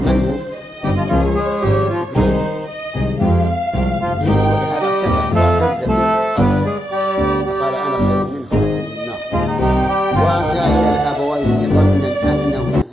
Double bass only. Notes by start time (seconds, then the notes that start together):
0.04 C2
0.84 G1
1.11 C#2
1.64 G#1
2.16 C2
2.96 C2
3.21 F2
3.74 C2
4.01 F#1
4.27 G#1
5.06 D#2
5.33 F2
5.85 C2
6.38 G1
7.17 D2
7.98 G1
8.52 G#1
9.33 D#2
9.59 C2
10.12 G1
10.38 C2
10.65 D2
11.43 A1
11.69 G1
12.22 D2
12.48 C2
12.74 D2